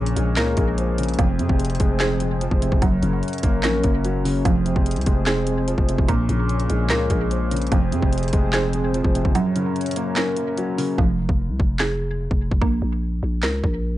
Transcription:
Already playing: A#1 A#2 C#3 F3 A#3 G#4 C#5
0.06 closed hi-hat
0.17 A#1 G#3, closed hi-hat
0.36 C#2 A#3 A#4, snare, clap, closed hi-hat
0.57 A#1 G#3, kick, closed hi-hat
0.78 F3, closed hi-hat
0.98 C#3, closed hi-hat
1.03 closed hi-hat
1.08 closed hi-hat
1.14 closed hi-hat
1.19 F1 F2 F3 C4 C5, kick, closed hi-hat
1.39 F2 C3, closed hi-hat
1.49 F1, kick
1.60 closed hi-hat
1.65 closed hi-hat
1.70 closed hi-hat
1.75 closed hi-hat
1.80 F1 G#3, kick, closed hi-hat
2.00 C4 G#4, snare, clap, closed hi-hat
2.20 G#3, closed hi-hat
2.41 F3, closed hi-hat
2.51 F1, kick
2.62 C3, closed hi-hat
2.72 F1, kick
2.82 F#1 F#2 F#3 C#4 A#4 C#5, kick, closed hi-hat
3.02 F#1 C#3, closed hi-hat
3.23 closed hi-hat
3.28 closed hi-hat
3.33 closed hi-hat
3.38 closed hi-hat
3.43 F#1 A#3, kick, closed hi-hat
3.63 A#1 C#4 A#4, snare, clap, closed hi-hat
3.83 F#1 A#3, kick, closed hi-hat
4.05 F#3, closed hi-hat
4.25 C#3, open hi-hat
4.45 F1 F2 F3 C4 G#4 C5, kick, closed hi-hat
4.66 C3, closed hi-hat
4.76 F1, kick
4.86 closed hi-hat
4.91 closed hi-hat
4.96 C2, closed hi-hat
5.01 closed hi-hat
5.06 F1 G#3, kick, closed hi-hat
5.26 C4 G#4, snare, clap, closed hi-hat
5.47 G#3, closed hi-hat
5.68 F3, closed hi-hat
5.78 F1, kick
5.89 C3, closed hi-hat
5.98 F1, kick
6.08 A#1 A#2 A#3 G#4 C#5, kick, closed hi-hat
6.29 A#1 C#3, closed hi-hat
6.49 closed hi-hat
6.60 closed hi-hat
6.70 A#1 G#3, closed hi-hat
6.90 C#2 A#3 A#4, snare, clap, closed hi-hat
7.10 A#1 G#3, kick, closed hi-hat
7.31 F3, closed hi-hat
7.51 C#3, closed hi-hat
7.56 closed hi-hat
7.62 closed hi-hat
7.67 closed hi-hat
7.72 F1 F2 F3 C4 G#4 C5, kick, closed hi-hat
7.92 F2 C3, closed hi-hat
8.02 F1, kick
8.13 closed hi-hat
8.18 closed hi-hat
8.23 closed hi-hat
8.28 closed hi-hat
8.33 F1 G#3, kick, closed hi-hat
8.53 C4 G#4, snare, clap, closed hi-hat
8.73 G#3, closed hi-hat
8.94 F3, closed hi-hat
9.04 F1, kick
9.15 C3, closed hi-hat
9.25 F#1, kick
9.35 F#2 F#3 C#4 A#4 C#5, closed hi-hat
9.56 C#3, closed hi-hat
9.76 closed hi-hat
9.81 closed hi-hat
9.86 closed hi-hat
9.91 closed hi-hat
9.96 A#3, closed hi-hat
10.16 C#4 A#4, snare, clap, closed hi-hat
10.37 A#3, closed hi-hat
10.58 F#3, closed hi-hat
10.78 C#3, open hi-hat
10.98 F1 F3, kick
11.29 F1, kick
11.49 C2
11.60 F1, kick
11.79 G#4, snare, clap
12.31 F1, kick
12.51 F1, kick
12.62 A#1 A#3, kick
12.82 A#1
13.23 A#1
13.43 C#2 A#4, snare, clap
13.64 A#1, kick

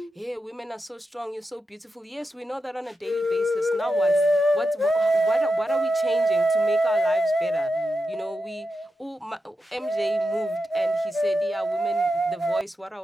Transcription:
3.04 A#4
3.80 E5
3.89 D5
4.78 E5
5.67 E5
9.80 E5
10.70 E5
11.14 D5
11.57 E5
11.77 F5
12.39 E5

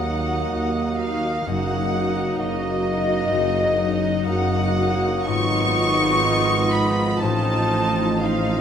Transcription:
Already playing: D#2 D#3 F#3 A#3 D#4 F#4 A#4 D#5 F#5
0.04 D#4 F#4
0.20 D#5
0.52 D#2 A#4
0.83 D#5
0.97 D#4 F#4 F5
1.15 A#3
1.44 F#1 F#2 F#3 A#3 D#4 F#4 D#5 F#5
1.78 A#3
1.92 D#4 F#4
2.09 D#5
2.38 F#1 F#2 A#3 F#4 A#4 D#5
2.70 D#5
2.84 D#4 F#4
3.01 A#3
3.31 F#1 F#2
3.63 F#3
3.78 D#4 F#4
3.94 D#5
4.25 F#1 F#2 A#3 F#4 A#4 D#5 F#5
4.59 D#5
4.77 D#4 F#4
4.94 A#3
5.26 G#1 G#2 B3 D#4 F4 D#5 C#6
5.61 B3
5.94 D#5
6.25 F3 B4
6.59 D#5
6.73 B5
6.90 B3
7.21 A1 A2 C4 D#4 F4 D#5 A5
7.55 C4
7.89 D#5
8.20 C4 D#4 F4 C5 D#5 F5

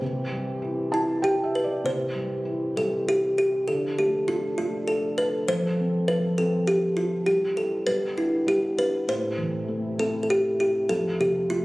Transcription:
Already playing: G4 C5
0.01 C3 E3 C4
0.32 G3
0.62 E4
0.92 E4 G4 A5
1.22 G4 G5
1.44 E5
1.55 B4
1.64 D5
1.84 C3 E3 C4 G4 C5
2.15 G3
2.45 E4
2.76 G3 A4
3.09 G4
3.38 G4
3.67 D3 F3 D4 A4
3.98 A3 G4
4.28 D4 F4
4.58 A3 F4
4.88 A4
5.18 B4
5.48 F3 C4 C5
5.79 C4
6.08 F3 B4
6.38 C4 A4
6.67 G4
6.97 F4
7.26 G2 E3 G3 G4
7.56 E4 A4
7.86 D3 G3 B3 G4 B4
8.17 D4 E4
8.46 G3 G4
8.78 D4 B4
9.08 A2 C3 A3 E4 C5
9.38 E3
9.68 A3
9.99 C4 A4
10.23 A4
10.30 G4
10.60 G4
10.89 F2 F4 A4
11.20 C3 G4
11.50 A3 F4

